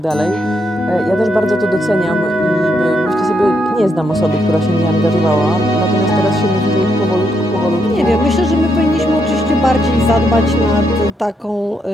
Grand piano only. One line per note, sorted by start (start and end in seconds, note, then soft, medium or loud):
0.11 2.01 G#2 soft
0.44 0.96 G#3 soft
0.77 1.29 B3 soft
1.10 1.60 F#4 soft
1.42 1.93 B3 soft
1.74 2.25 D#3 soft
2.06 2.59 G#3 soft
2.40 2.93 D#3 soft
2.73 3.28 B3 soft
3.07 3.63 F#4 soft
3.42 3.98 B3 soft
3.78 4.11 D#3 soft
4.10 6.05 G#2 soft
4.10 5.56 D#5 soft
4.36 4.76 G#3 soft
4.62 5.01 B3 soft
4.87 5.26 G#3 soft
5.13 5.51 F#4 soft
5.37 5.75 G#3 soft
5.60 5.99 B3 soft
5.60 6.05 F#5 soft
5.86 6.23 G#3 soft
6.09 6.47 D#3 soft
6.09 7.50 G#5 soft
6.33 6.71 G#3 soft
6.57 6.95 B3 soft
6.81 7.19 G#3 soft
7.05 7.44 F#4 soft
7.29 7.68 G#3 soft
7.54 7.92 B3 soft
7.54 7.99 A#5 soft
7.79 8.02 G#3 soft
8.01 9.91 D#2 soft
8.01 8.94 G#5 soft
8.26 8.65 G#3 soft
8.50 8.89 C#4 soft
8.74 9.13 G#3 soft
8.98 9.37 A#4 soft
8.98 11.10 D#5 soft
9.22 9.61 G#3 soft
9.47 9.85 C#4 soft
9.70 10.09 G#3 soft
9.95 10.33 A#2 soft
10.18 10.56 G#3 soft
10.42 10.80 C#4 soft
10.66 11.04 G#3 soft
10.90 11.10 A#4 soft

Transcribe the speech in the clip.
dalej. E, ja też bardzo to doceniam i myślę sobie, nie znam osoby, która się nie angażowała, natomiast teraz się mówi, że powolutku, powolutku. Nie wiem, myślę, że my powinniśmy oczywiście bardziej zadbać nad taką